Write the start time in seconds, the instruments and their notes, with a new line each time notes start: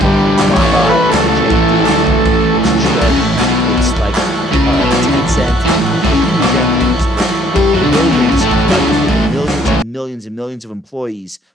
0.00 fingered electric bass G1, distorted electric guitar G2 D3, transistor combo organ G4, kick, crash
0.04 distorted electric guitar G3, transistor combo organ B4 D5
0.37 fingered electric bass B1, snare, clap, crash
0.53 fingered electric bass A1, distorted electric guitar A2, transistor combo organ E4 A4 C#5, kick, crash
0.58 distorted electric guitar E3 A3, transistor combo organ C#5
0.73 fingered electric bass A1, transistor combo organ C#5, crash
0.86 transistor combo organ A4 B4
1.09 fingered electric bass C#2, transistor combo organ A4, clap, crash
1.14 snare
1.28 transistor combo organ A4
1.48 fingered electric bass A1, distorted electric guitar A2 E3, transistor combo organ E4 A4 C#5, kick, crash
1.52 distorted electric guitar A3
1.86 fingered electric bass D2, snare, clap, crash
2.07 kick
2.25 fingered electric bass A1, kick, crash
2.63 fingered electric bass C#2, snare, clap
2.81 distorted electric guitar E3 A3, snare
2.85 distorted electric guitar A2
2.99 fingered electric bass A1, distorted electric guitar A2 A3, transistor combo organ E4 C#5, kick, crash
3.03 transistor combo organ A4
3.10 fingered electric bass C#2, distorted electric guitar C#3 C#4
3.19 fingered electric bass A1, distorted electric guitar A2, crash
3.38 fingered electric bass B1, distorted electric guitar B2 B3, snare, clap, crash
3.60 crash
3.78 kick, crash
3.96 kick, crash
4.15 snare, clap, crash
4.35 crash
4.52 fingered electric bass C#2, distorted electric guitar C#3 C#4, kick, crash
4.73 crash
4.80 fingered electric bass B1, distorted electric guitar B2 B3
4.91 snare, clap, crash
5.08 fingered electric bass C#2, distorted electric guitar C#3 C#4, transistor combo organ B5, crash
5.17 fingered electric bass A1, distorted electric guitar A2
5.27 transistor combo organ A5, kick, crash
5.38 muted distorted electric guitar stroke, muted fingered electric bass stroke
5.44 transistor combo organ F#5
5.48 kick, crash
5.61 distorted electric guitar E3, transistor combo organ E5
5.65 fingered electric bass E2, distorted electric guitar E4, clap, crash
5.69 snare
5.75 fingered electric bass A1, distorted electric guitar A2
5.84 transistor combo organ F#5, crash
6.01 fingered electric bass A1, distorted electric guitar A2 A3, transistor combo organ E4 A4 C#5, kick, crash
6.12 fingered electric bass C#2, distorted electric guitar C#3 C#4
6.22 fingered electric bass A1, distorted electric guitar A2, crash
6.39 fingered electric bass B1, distorted electric guitar B2 B3, clap, crash
6.44 snare
6.63 crash
6.81 kick, crash
7.00 kick, crash
7.18 snare, clap, crash
7.37 crash
7.54 fingered electric bass G2, distorted electric guitar G3 G4, kick, crash
7.73 fingered electric bass F#2, distorted electric guitar F#3 F#4, crash
7.83 fingered electric bass D2, distorted electric guitar D3 D4
7.93 fingered electric bass C#2, distorted electric guitar C#3 C#4, snare, clap, crash
8.11 fingered electric bass B1, distorted electric guitar B2 B3, crash
8.29 fingered electric bass C#2, distorted electric guitar C#3 C#4, kick, crash
8.39 fingered electric bass A1, distorted electric guitar A2 A3
8.51 transistor combo organ F#5, kick, crash
8.68 fingered electric bass F#2, distorted electric guitar F#3 F#4, transistor combo organ G#5, snare, clap, crash
8.79 fingered electric bass C#2, distorted electric guitar C#3 C#4
8.87 fingered electric bass D2, distorted electric guitar D3 D4
8.92 transistor combo organ A5, snare
9.08 fingered electric bass A1, distorted electric guitar A2 E3 A3, kick, open hi-hat
9.46 fingered electric bass C#2, snare, open hi-hat
9.65 distorted electric guitar A2 E3 A3, transistor combo organ C#5, kick
9.78 snare